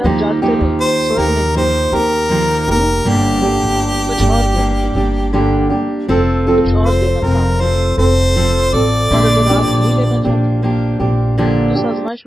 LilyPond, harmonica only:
\new Staff \with { instrumentName = "Harmonica" } { \time 4/4 \key bes \major \tempo 4 = 79 r4 c''8 bes'8 c''8 bes'4 bes'8 | g'2. r4 | r4 c''8 bes'8 c''8 c''4 d''8~ | d''4. r2 r8 | }